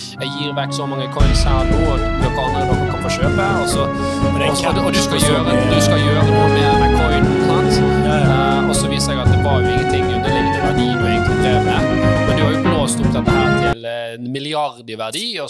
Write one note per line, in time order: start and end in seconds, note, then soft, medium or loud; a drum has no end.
0.00 0.20 B2 medium
0.00 0.20 G3 soft
0.00 0.50 B3 soft
0.00 0.20 E4 soft
0.00 0.20 G4 soft
0.17 1.22 C#3 medium
0.17 0.90 C#4 soft
0.17 0.65 F5 soft
0.17 0.65 B5 soft
0.34 1.21 G#3 soft
0.51 1.01 B3 soft
0.68 1.16 C#4 medium
0.68 1.22 F4 soft
0.68 1.16 C#5 medium
0.68 1.22 C#5 medium
0.68 1.16 C#5 medium
0.86 1.22 G#4 soft
1.02 1.22 B3 soft
1.19 1.29 F#1 medium
1.19 3.24 F#2 medium
1.19 1.28 C#4 medium
1.19 1.44 E4 medium
1.19 1.28 A4 medium
1.19 1.44 E5 medium
1.19 1.31 E5 medium
1.19 1.45 E5 medium
1.19 1.44 E5 medium
1.19 concert bass drum medium
1.19 snare medium
1.19 crash medium
1.45 1.54 F#1 medium
1.45 2.45 A3 medium
1.45 1.54 C#4 medium
1.45 2.20 E4 loud
1.45 1.54 A4 medium
1.45 2.19 E5 medium
1.45 2.22 E5 medium
1.45 2.20 E5 medium
1.45 2.24 E5 medium
1.58 snare medium
1.70 1.79 F#1 medium
1.70 1.79 C#4 medium
1.70 2.70 F#4 medium
1.70 1.80 A4 medium
1.70 concert bass drum medium
1.70 snare medium
1.83 snare medium
1.95 2.05 F#1 medium
1.95 2.95 C#4 medium
1.95 2.04 C#4 medium
1.95 2.04 A4 medium
1.95 snare soft
2.20 2.30 F#1 medium
2.20 3.24 C#3 medium
2.20 3.18 F#3 medium
2.20 2.30 C#4 medium
2.20 2.30 A4 medium
2.20 2.56 A4 medium
2.20 2.54 A5 medium
2.20 2.57 A5 medium
2.20 2.54 A5 medium
2.20 concert bass drum medium
2.20 snare medium
2.46 2.55 F#1 medium
2.46 3.24 A3 medium
2.46 2.55 C#4 medium
2.46 2.55 A4 medium
2.46 snare medium
2.54 2.88 F#4 medium
2.54 2.88 F#5 medium
2.54 2.89 F#5 medium
2.59 snare medium
2.71 2.81 F#1 medium
2.71 2.79 C#4 medium
2.71 3.24 F#4 medium
2.71 2.79 A4 medium
2.71 concert bass drum medium
2.71 snare medium
2.87 3.23 E4 loud
2.87 3.21 E5 medium
2.87 3.22 E5 medium
2.87 3.21 E5 medium
2.97 3.05 F#1 medium
2.97 3.95 C#4 medium
2.97 3.05 C#4 medium
2.97 3.05 A4 medium
3.10 snare medium
3.21 3.30 F1 medium
3.21 4.20 F2 medium
3.21 3.47 G#3 medium
3.21 3.30 C#4 medium
3.21 3.72 F4 loud
3.21 3.30 G#4 medium
3.21 3.71 F5 medium
3.21 3.73 F5 medium
3.21 3.71 F5 medium
3.21 3.73 F5 medium
3.21 concert bass drum medium
3.21 snare medium
3.46 3.56 F1 medium
3.46 4.44 G#3 medium
3.46 3.55 A3 medium
3.46 3.55 C#4 medium
3.46 3.55 G#4 medium
3.71 3.80 F1 medium
3.71 3.96 G#3 medium
3.71 3.80 C#4 medium
3.71 4.69 C#4 loud
3.71 4.69 G#4 medium
3.71 3.80 G#4 medium
3.71 4.71 C#5 medium
3.71 4.50 C#5 medium
3.71 4.70 C#5 medium
3.71 concert bass drum medium
3.71 snare medium
3.96 4.05 F1 medium
3.96 4.22 A3 medium
3.96 4.94 C#4 medium
3.96 4.06 C#4 medium
3.96 4.06 G#4 medium
4.10 snare medium
4.21 4.30 F1 medium
4.21 5.23 F2 medium
4.21 4.47 G#3 medium
4.21 4.30 C#4 medium
4.21 4.30 G#4 medium
4.21 concert bass drum medium
4.21 snare medium
4.45 4.55 F1 medium
4.45 4.72 F3 medium
4.45 5.44 G#3 medium
4.45 4.55 C#4 medium
4.45 4.55 G#4 medium
4.45 snare medium
4.70 4.80 F1 medium
4.70 5.21 G#3 medium
4.70 5.20 C#4 loud
4.70 4.80 C#4 medium
4.70 5.69 G#4 medium
4.70 4.80 G#4 medium
4.70 5.20 C#5 loud
4.70 5.20 C#5 medium
4.70 5.21 C#5 loud
4.70 concert bass drum medium
4.95 5.04 F1 medium
4.95 5.23 C#4 medium
4.95 5.05 C#4 medium
4.95 5.05 G#4 medium
4.95 snare medium
5.20 6.68 G#1 medium
5.20 6.20 G#2 medium
5.20 6.18 B3 medium
5.20 5.72 B3 loud
5.20 5.32 D4 loud
5.20 6.18 G#4 medium
5.20 5.45 D5 medium
5.20 5.30 D5 loud
5.20 5.28 D5 loud
5.20 concert bass drum medium
5.20 snare medium
5.45 6.45 G#3 medium
5.45 6.20 D4 loud
5.45 6.20 D5 loud
5.45 6.21 D5 loud
5.45 6.23 D5 loud
5.45 6.24 D5 loud
5.59 snare medium
5.70 5.97 G#3 medium
5.70 6.71 G#4 medium
5.70 concert bass drum medium
5.70 snare medium
5.84 snare medium
5.96 6.95 B3 medium
5.96 6.22 B3 medium
5.96 snare medium
6.21 7.24 G#2 medium
6.21 7.21 B3 medium
6.21 6.72 C#4 loud
6.21 6.96 G#4 loud
6.21 7.21 G#4 medium
6.21 6.97 G#5 loud
6.21 6.96 G#5 loud
6.21 6.99 G#5 loud
6.21 concert bass drum medium
6.21 snare medium
6.47 7.24 G#3 medium
6.47 snare medium
6.60 snare medium
6.72 7.23 B1 medium
6.72 6.97 B3 medium
6.72 7.24 G#4 medium
6.72 concert bass drum medium
6.72 snare medium
6.96 7.23 G#3 medium
6.96 7.24 B3 medium
6.96 7.23 F4 loud
6.96 7.23 F5 medium
6.96 7.22 F5 loud
6.96 7.24 F5 loud
6.96 7.23 F5 loud
7.10 snare medium
7.21 8.22 C#2 medium
7.21 7.94 C#3 loud
7.21 8.21 C#3 medium
7.21 7.73 A3 medium
7.21 8.22 C#4 medium
7.21 8.24 F#4 loud
7.21 8.24 A4 medium
7.21 7.95 F#5 loud
7.21 8.24 F#5 medium
7.21 7.94 F#5 medium
7.21 8.22 F#5 loud
7.21 concert bass drum medium
7.21 snare medium
7.47 8.47 C#4 medium
7.72 7.99 B3 medium
7.72 8.25 F#4 medium
7.72 concert bass drum medium
7.72 snare medium
7.97 8.23 A3 medium
7.97 8.25 A4 medium
8.11 snare medium
8.23 9.04 C#2 medium
8.23 9.27 C#3 medium
8.23 8.96 C#3 loud
8.23 8.99 F3 medium
8.23 8.73 C#4 medium
8.23 8.74 F4 loud
8.23 8.74 G#4 medium
8.23 8.76 F5 medium
8.23 8.75 F5 medium
8.23 8.71 F5 medium
8.23 8.75 F5 medium
8.23 concert bass drum medium
8.23 snare medium
8.49 8.99 C#4 medium
8.49 snare medium
8.74 8.83 C#4 medium
8.74 9.26 C#4 medium
8.74 9.27 G#4 medium
8.74 9.05 G#4 medium
8.74 9.26 C#5 medium
8.74 9.25 C#5 medium
8.74 9.26 C#5 medium
8.74 concert bass drum medium
9.00 10.00 C#4 soft
9.00 snare medium
9.23 9.31 F#1 medium
9.23 11.29 F#2 medium
9.23 9.98 F#2 loud
9.23 9.30 F#3 medium
9.23 9.30 C#4 medium
9.23 9.49 F#4 loud
9.23 9.49 F#5 medium
9.23 9.50 F#5 medium
9.23 concert bass drum medium
9.23 snare medium
9.23 crash soft
9.38 9.43 F#1 medium
9.38 9.43 A3 medium
9.38 9.43 F#4 medium
9.49 9.56 F#1 medium
9.49 10.50 A3 medium
9.49 9.56 C#4 medium
9.49 10.25 F#4 loud
9.49 9.56 A4 medium
9.49 10.27 F#5 medium
9.49 10.24 F#5 medium
9.49 10.27 F#5 loud
9.49 10.25 F#5 medium
9.62 9.69 F#1 medium
9.62 9.68 F#3 medium
9.62 9.68 C#4 medium
9.62 snare medium
9.76 10.75 F#4 medium
9.76 concert bass drum medium
9.76 snare medium
9.88 9.94 F#1 medium
9.88 9.93 C#4 medium
9.88 9.93 A4 medium
9.88 snare medium
10.01 10.06 F#1 medium
10.01 10.06 F#3 medium
10.01 10.06 C#4 loud
10.01 11.01 C#4 medium
10.01 snare soft
10.14 10.19 F#1 medium
10.14 10.19 A3 medium
10.14 10.19 F#4 medium
10.25 10.32 F#1 medium
10.25 11.28 C#3 medium
10.25 10.31 F#3 medium
10.25 10.31 C#4 medium
10.25 10.73 C#4 medium
10.25 10.59 A4 loud
10.25 10.61 A5 loud
10.25 10.60 A5 loud
10.25 10.59 A5 medium
10.25 concert bass drum medium
10.25 snare medium
10.39 10.44 F#1 medium
10.39 10.44 A3 medium
10.39 10.44 F#4 medium
10.51 11.29 A3 medium
10.51 snare medium
10.59 10.68 F#3 loud
10.59 10.93 F#4 loud
10.59 10.92 F#5 loud
10.59 10.93 F#5 medium
10.59 10.94 F#5 medium
10.59 10.93 F#5 medium
10.63 10.69 F#1 medium
10.63 10.69 C#4 medium
10.63 snare medium
10.77 11.02 B3 medium
10.77 11.76 F#4 medium
10.77 concert bass drum medium
10.77 snare medium
10.93 11.27 F4 loud
10.93 11.29 F5 medium
10.93 11.27 F5 medium
10.93 11.26 F5 medium
10.93 11.28 F5 medium
11.01 11.06 F#1 loud
11.01 11.06 F#3 medium
11.01 11.11 A3 medium
11.01 11.06 C#4 medium
11.01 11.29 C#4 medium
11.13 11.19 F#1 medium
11.13 11.18 A3 medium
11.13 11.19 F#4 medium
11.13 snare medium
11.25 11.32 G#1 medium
11.25 13.29 G#2 medium
11.25 11.31 F#3 medium
11.25 11.77 G#3 medium
11.25 11.31 C4 medium
11.25 11.76 F#4 loud
11.25 11.77 F#5 loud
11.25 11.77 F#5 medium
11.25 11.79 F#5 loud
11.25 11.76 F#5 loud
11.25 concert bass drum medium
11.25 snare medium
11.38 11.45 G#1 medium
11.38 11.43 G#3 medium
11.38 11.43 D#4 medium
11.50 11.57 G#1 medium
11.50 12.51 G#3 medium
11.50 11.56 C4 medium
11.50 11.56 F#4 medium
11.64 11.70 G#1 loud
11.64 11.69 F#3 loud
11.64 11.69 C4 medium
11.76 12.78 C4 loud
11.76 12.75 D#4 loud
11.76 12.76 F#4 medium
11.76 12.75 D#5 medium
11.76 12.77 D#5 loud
11.76 12.75 D#5 medium
11.76 12.77 D#5 loud
11.76 concert bass drum medium
11.76 snare medium
11.89 11.95 G#1 medium
11.89 11.95 C4 medium
11.89 11.94 F#4 medium
12.02 12.07 G#1 loud
12.02 12.07 F#3 loud
12.02 12.07 C4 loud
12.02 13.02 C4 medium
12.15 12.20 G#1 medium
12.15 12.20 G#3 medium
12.15 12.20 D#4 medium
12.15 snare medium
12.27 12.32 G#1 loud
12.27 13.29 D#3 medium
12.27 12.33 F#3 loud
12.27 12.33 C4 loud
12.27 concert bass drum medium
12.27 snare medium
12.40 12.45 G#1 medium
12.40 12.45 G#3 medium
12.40 12.45 D#4 medium
12.52 13.73 G#3 medium
12.52 snare medium
12.65 12.70 G#1 medium
12.65 12.70 F#3 loud
12.65 12.70 C4 loud
12.77 13.28 A#3 loud
12.77 13.29 F#4 medium
12.77 concert bass drum medium
13.02 13.08 G#1 loud
13.02 13.08 F#3 medium
13.02 13.29 C4 medium
13.02 13.08 C4 medium
13.02 snare medium
13.15 13.20 G#1 medium
13.15 13.20 G#3 medium
13.15 13.20 D#4 medium
13.26 13.33 C#2 loud
13.26 13.73 C#3 medium
13.26 13.32 F3 loud
13.26 13.73 G#3 loud
13.26 13.32 C#4 loud
13.26 13.73 F4 loud
13.26 13.73 F5 loud
13.26 concert bass drum loud
13.26 snare medium
13.40 13.45 C#2 medium
13.40 13.45 G#3 medium
13.40 13.45 F4 medium
13.52 13.58 C#2 medium
13.52 13.73 B3 medium
13.52 13.57 B3 medium
13.52 13.57 G#4 medium
13.64 13.71 C#2 loud
13.64 13.69 F3 loud
13.64 13.69 C#4 loud
13.64 snare medium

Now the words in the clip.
jeg gir vekk så mange coins her nå, og dere andre dere kan få kjøpe. Og, så, og, og, og, du, skal gjøre, du skal gjøre noe med denne coinen. sant? Ja, ja. Eh, og så viser jeg at det var jo ingenting underliggende verdi du egentlig drev med. Men du har jo blåst opp dette her til eh, en milliard i verdi, og